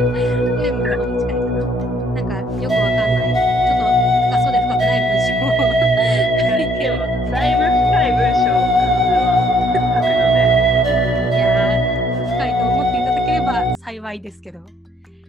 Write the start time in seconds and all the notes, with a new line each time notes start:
Already playing: B1 B2 B4
2.69 E5
3.34 F#5
4.10 B1 B2
4.79 E5
7.35 G#5
7.40 F#5
10.01 E5
10.84 D5
11.31 E5
12.27 F#5